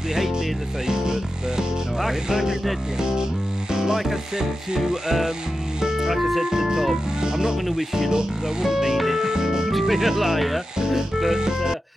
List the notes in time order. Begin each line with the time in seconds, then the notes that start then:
Already playing: F1
0.16 C4 F4 A4, high conga, short guiro
0.34 short guiro
0.52 C2, high conga, long guiro
0.87 C2 C4 F4 A4, high conga, short guiro
1.05 high conga, short guiro
1.22 F1, high conga, long guiro
1.58 C4 F4 A4, high conga, short guiro
1.75 short guiro
1.93 C2, high conga, long guiro
2.28 C2 C4 F4 G4, high conga, short guiro
2.46 high conga, short guiro
2.63 C2, high conga, long guiro
2.99 C4 E4 G4, high conga, short guiro
3.16 short guiro
3.34 G2, high conga, long guiro
3.69 G2 C4 E4 G4, high conga, short guiro
3.87 short guiro
4.05 D2 D4 F4 A4, low conga, long guiro
4.40 D2 D4 F4 A4, low conga, long guiro
4.75 D2 D4 F4 A4, low conga, long guiro
5.11 D2 D4 F4 A4, low conga, long guiro
5.46 D2, high conga, long guiro
5.81 D4 F4 A4, high conga, short guiro
5.98 D4 F4 A4, short guiro
6.15 A1 F4, high conga, long guiro
6.50 A1 D4 F4 A4, high conga, short guiro
6.70 high conga, short guiro
6.86 D2 E4, high conga, long guiro
7.04 D4, high conga
7.22 D4 F4 A4, high conga, short guiro
7.39 D4 F4 A4, short guiro
7.58 A1, high conga, long guiro
7.93 A1 D4 F4 A4, high conga, short guiro
8.11 high conga, short guiro
8.29 A1, high conga, long guiro
8.64 C#4 E4 A4 C#5, high conga, short guiro
8.82 C#4 E4 A4, short guiro
8.99 E2 A4, high conga, long guiro
9.35 E2 C#4 E4 A4, high conga, short guiro
9.53 high conga, short guiro
9.70 A1 G4, high conga, long guiro
9.88 E4, high conga
10.05 C#4 E4 A4, high conga, short guiro
10.23 C#4 E4 A4, short guiro
10.41 E2, high conga, long guiro
10.76 G1 C#4 E4 A4, high conga, short guiro
10.94 short guiro
11.12 F1 A4, high conga, long guiro
11.29 high conga
11.47 C4 F4 A4 C5, high conga, short guiro
11.65 C4 F4 A4, short guiro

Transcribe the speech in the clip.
We hate being the favourites, but No, like, like I said. Like I said to um, like I said to Tom, I'm not going to wish you luck because I wouldn't mean it, and I don't want to be a liar. But uh,